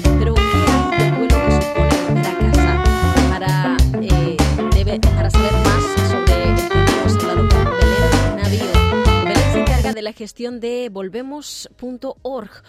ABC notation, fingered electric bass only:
X:1
M:4/4
L:1/16
Q:"Swing 16ths" 1/4=97
K:G
V:1 name="Fingered electric bass" clef=bass
D,,2 z F,, D,, z D, z2 D,, z D,, z D, z ^C,, | D,,2 z ^E,, D,, z D, z C, z D, z D,, z F,,, z | G,,,2 z B,,, G,,, z G,, z2 G,,, z G,,, z G,, z F,,, | G,,, z2 A,,, G,,, z G,, z =F,, z G,, z G,,, z ^C,, z |]